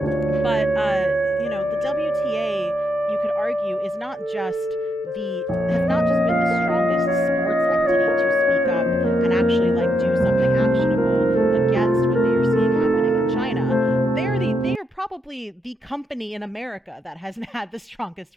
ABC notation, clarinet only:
X:1
M:12/8
L:1/8
Q:3/8=50
K:Dm
V:1 name="Clarinet"
^c3 d6 A2 =c | [K:Bbm] d e f e d e d2 c B2 c- | c2 B =A F B A2 z c z2 |]